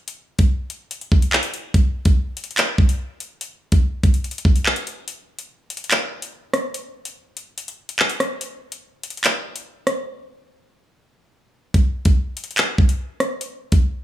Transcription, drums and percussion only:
0.08 closed hi-hat medium
0.39 kick loud
0.39 closed hi-hat medium
0.70 closed hi-hat medium
0.91 closed hi-hat medium
1.01 closed hi-hat medium
1.12 kick loud
1.22 closed hi-hat medium
1.33 clap loud
1.43 closed hi-hat medium
1.54 closed hi-hat medium
1.74 kick loud
1.74 closed hi-hat medium
2.05 kick loud
2.05 closed hi-hat medium
2.37 closed hi-hat medium
2.44 closed hi-hat medium
2.51 closed hi-hat soft
2.58 clap loud
2.58 closed hi-hat loud
2.78 kick loud
2.89 closed hi-hat medium
3.20 closed hi-hat medium
3.41 closed hi-hat medium
3.72 kick loud
3.72 closed hi-hat medium
4.03 kick medium
4.03 closed hi-hat medium
4.14 closed hi-hat medium
4.24 closed hi-hat medium
4.31 closed hi-hat medium
4.38 closed hi-hat medium
4.45 kick loud
4.56 closed hi-hat medium
4.66 clap loud
4.76 closed hi-hat medium
4.87 closed hi-hat medium
5.08 closed hi-hat medium
5.39 closed hi-hat medium
5.70 closed hi-hat medium
5.77 closed hi-hat medium
5.84 closed hi-hat soft
5.91 clap loud
5.91 closed hi-hat medium
6.22 closed hi-hat medium
6.54 cross-stick medium
6.54 closed hi-hat medium
6.74 closed hi-hat medium
7.05 closed hi-hat medium
7.37 closed hi-hat medium
7.58 closed hi-hat medium
7.68 closed hi-hat soft
7.89 closed hi-hat medium
7.99 clap loud
8.10 closed hi-hat medium
8.20 cross-stick medium
8.20 closed hi-hat medium
8.41 closed hi-hat medium
8.72 closed hi-hat medium
9.03 closed hi-hat medium
9.10 closed hi-hat medium
9.17 closed hi-hat soft
9.24 clap loud
9.24 closed hi-hat medium
9.56 closed hi-hat medium
9.87 cross-stick medium
9.87 closed hi-hat medium
11.74 kick loud
11.74 closed hi-hat medium
12.05 kick loud
12.05 closed hi-hat medium
12.37 closed hi-hat medium
12.44 closed hi-hat medium
12.51 closed hi-hat soft
12.58 clap loud
12.58 closed hi-hat medium
12.78 kick loud
12.89 closed hi-hat medium
13.20 cross-stick medium
13.20 closed hi-hat medium
13.41 closed hi-hat medium
13.72 kick loud
13.72 closed hi-hat medium

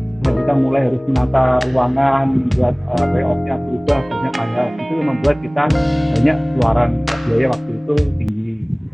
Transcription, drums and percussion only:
0.25 kick loud
0.25 closed hi-hat medium
1.16 kick medium
1.16 closed hi-hat medium
1.61 finger snap loud
1.61 closed hi-hat medium
2.51 kick medium
2.51 closed hi-hat medium
2.98 closed hi-hat medium
3.89 kick medium
3.89 closed hi-hat medium
4.34 finger snap loud
4.34 closed hi-hat medium
5.24 kick medium
5.24 closed hi-hat medium
5.70 kick loud
5.70 closed hi-hat medium
5.70 crash loud
6.16 closed hi-hat medium
6.62 kick medium
6.62 closed hi-hat medium
7.07 clap loud
7.07 closed hi-hat medium
7.53 closed hi-hat medium
7.97 kick medium
7.97 closed hi-hat medium

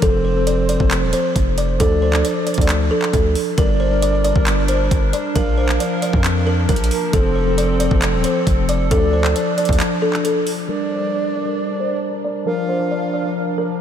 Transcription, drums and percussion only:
0.02 kick loud
0.02 closed hi-hat medium
0.47 closed hi-hat medium
0.69 closed hi-hat medium
0.80 kick loud
0.91 clap loud
0.91 closed hi-hat medium
1.13 closed hi-hat medium
1.36 kick medium
1.36 closed hi-hat medium
1.58 closed hi-hat medium
1.80 kick loud
1.80 closed hi-hat medium
2.13 clap loud
2.25 closed hi-hat medium
2.47 closed hi-hat medium
2.54 kick loud
2.54 closed hi-hat medium
2.61 closed hi-hat medium
2.69 clap loud
2.69 closed hi-hat medium
3.02 clap medium
3.13 kick medium
3.13 closed hi-hat medium
3.35 open hi-hat medium
3.58 kick loud
3.58 closed hi-hat medium
4.02 closed hi-hat medium
4.24 closed hi-hat medium
4.36 kick loud
4.47 clap loud
4.47 closed hi-hat medium
4.68 closed hi-hat medium
4.91 kick loud
4.91 closed hi-hat medium
5.13 closed hi-hat medium
5.36 kick loud
5.36 closed hi-hat medium
5.69 clap loud
5.80 closed hi-hat medium
6.02 closed hi-hat medium
6.13 kick loud
6.24 clap loud
6.24 closed hi-hat medium
6.69 kick loud
6.69 closed hi-hat medium
6.76 closed hi-hat medium
6.84 closed hi-hat medium
6.91 open hi-hat medium
7.13 kick loud
7.13 closed hi-hat medium
7.58 closed hi-hat medium
7.80 closed hi-hat medium
7.91 kick loud
8.02 clap loud
8.02 closed hi-hat medium
8.24 closed hi-hat medium
8.47 kick loud
8.47 closed hi-hat medium
8.69 closed hi-hat medium
8.91 kick loud
8.91 closed hi-hat medium
9.24 clap loud
9.36 closed hi-hat medium
9.58 closed hi-hat medium
9.65 kick loud
9.65 closed hi-hat medium
9.73 closed hi-hat medium
9.80 clap loud
9.80 closed hi-hat medium
10.13 clap medium
10.25 closed hi-hat medium
10.47 open hi-hat medium

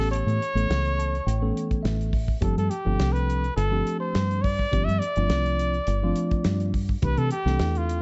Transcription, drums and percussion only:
0.13 closed hi-hat medium
0.28 closed hi-hat soft
0.42 closed hi-hat medium
0.57 closed hi-hat soft
0.71 snare loud
0.71 closed hi-hat medium
0.85 closed hi-hat soft
1.00 closed hi-hat medium
1.15 closed hi-hat soft
1.28 closed hi-hat medium
1.57 closed hi-hat medium
1.71 kick medium
1.71 closed hi-hat soft
1.85 snare medium
1.85 closed hi-hat medium
2.01 closed hi-hat soft
2.13 kick medium
2.13 open hi-hat medium
2.28 kick medium
2.42 kick loud
2.42 closed hi-hat medium
2.58 closed hi-hat soft
2.71 closed hi-hat medium
3.00 snare loud
3.00 closed hi-hat medium
3.16 closed hi-hat soft
3.30 closed hi-hat soft
3.44 closed hi-hat soft
3.58 closed hi-hat medium
3.87 closed hi-hat soft
4.15 snare medium
4.15 closed hi-hat medium
4.31 closed hi-hat soft
4.44 kick medium
4.44 open hi-hat medium
4.59 kick medium
4.73 kick medium
4.73 closed hi-hat medium
4.89 closed hi-hat soft
5.02 closed hi-hat medium
5.16 closed hi-hat soft
5.30 snare loud
5.30 closed hi-hat medium
5.46 closed hi-hat soft
5.59 closed hi-hat medium
5.74 closed hi-hat soft
5.87 closed hi-hat medium
6.16 closed hi-hat medium
6.31 kick medium
6.31 closed hi-hat soft
6.44 snare loud
6.44 closed hi-hat medium
6.60 closed hi-hat soft
6.74 kick medium
6.74 open hi-hat medium
6.89 kick medium
7.02 kick loud
7.02 closed hi-hat medium
7.17 closed hi-hat soft
7.31 closed hi-hat medium
7.47 snare soft
7.59 snare loud
7.59 closed hi-hat medium
7.75 closed hi-hat soft
7.89 closed hi-hat medium

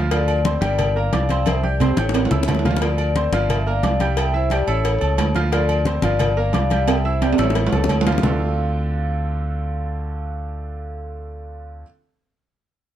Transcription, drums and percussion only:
0.11 cowbell loud
0.11 high conga soft
0.11 low agogo loud
0.28 high conga soft
0.28 low agogo medium
0.45 cowbell medium
0.45 high conga loud
0.45 low timbale medium
0.62 cowbell medium
0.62 high conga loud
0.62 low agogo medium
0.79 cowbell loud
0.79 high conga soft
0.79 low conga medium
0.79 low agogo loud
0.96 high conga soft
1.13 cowbell medium
1.13 high conga medium
1.13 low timbale medium
1.13 low agogo medium
1.29 cowbell medium
1.29 high conga medium
1.29 low agogo medium
1.46 cowbell loud
1.46 high conga loud
1.46 low agogo loud
1.64 high conga medium
1.80 cowbell medium
1.80 low conga medium
1.80 high timbale medium
1.80 low agogo medium
1.97 high bongo medium
1.97 high conga loud
1.97 low agogo medium
2.09 high bongo loud
2.14 cowbell loud
2.14 high timbale loud
2.14 low agogo medium
2.25 low timbale loud
2.31 high bongo medium
2.31 low conga loud
2.31 low agogo medium
2.43 low bongo loud
2.48 cowbell medium
2.48 low conga medium
2.48 low timbale loud
2.48 low agogo loud
2.54 low bongo medium
2.59 low timbale loud
2.65 cowbell medium
2.65 low bongo medium
2.65 low conga medium
2.71 low timbale medium
2.77 low bongo medium
2.82 cowbell loud
2.82 high conga soft
2.82 low agogo loud
2.98 high conga soft
2.98 low agogo loud
3.16 cowbell medium
3.16 high conga medium
3.16 low timbale medium
3.33 cowbell medium
3.33 high conga loud
3.33 low agogo medium
3.49 cowbell loud
3.49 high conga soft
3.49 low conga medium
3.49 low agogo loud
3.66 high conga soft
3.83 cowbell medium
3.83 high conga loud
3.83 low timbale medium
3.83 low agogo medium
4.00 cowbell medium
4.00 high conga medium
4.00 low agogo medium
4.17 cowbell loud
4.17 high conga soft
4.17 low agogo loud
4.34 high conga soft
4.50 cowbell medium
4.50 high conga medium
4.50 low timbale medium
4.50 low agogo medium
4.67 high conga soft
4.67 low agogo medium
4.84 cowbell loud
4.84 high conga soft
4.84 low agogo medium
5.01 high conga soft
5.01 low agogo loud
5.17 cowbell medium
5.17 high conga soft
5.17 low timbale medium
5.17 low agogo loud
5.35 cowbell medium
5.35 high conga medium
5.52 cowbell loud
5.52 high conga soft
5.52 low agogo medium
5.69 high conga soft
5.69 low agogo loud
5.85 cowbell medium
5.85 high conga loud
5.85 low timbale medium
6.02 cowbell medium
6.02 high conga loud
6.02 low agogo medium
6.19 cowbell loud
6.19 high conga soft
6.19 low conga medium
6.19 low agogo loud
6.37 high conga soft
6.53 cowbell medium
6.53 high conga medium
6.53 low timbale medium
6.53 low agogo medium
6.70 cowbell medium
6.70 high conga medium
6.70 low agogo medium
6.88 cowbell loud
6.88 high conga soft
6.88 high timbale loud
6.88 low agogo loud
7.05 high conga soft
7.22 cowbell medium
7.22 high conga medium
7.22 high timbale medium
7.22 low agogo medium
7.33 high timbale loud
7.38 high bongo medium
7.38 high conga soft
7.38 low agogo loud
7.44 low timbale medium
7.50 high bongo medium
7.55 cowbell loud
7.55 high conga soft
7.55 low timbale medium
7.55 low agogo medium
7.67 low timbale loud
7.73 low bongo medium
7.73 high conga soft
7.73 low agogo medium
7.84 low bongo loud
7.89 cowbell medium
7.89 high conga soft
7.89 low timbale medium
7.89 low agogo loud
8.01 low timbale loud
8.07 cowbell medium
8.07 low bongo loud
8.12 low timbale medium
8.18 low bongo medium
8.23 low bongo loud
8.23 low conga loud
8.23 low timbale loud

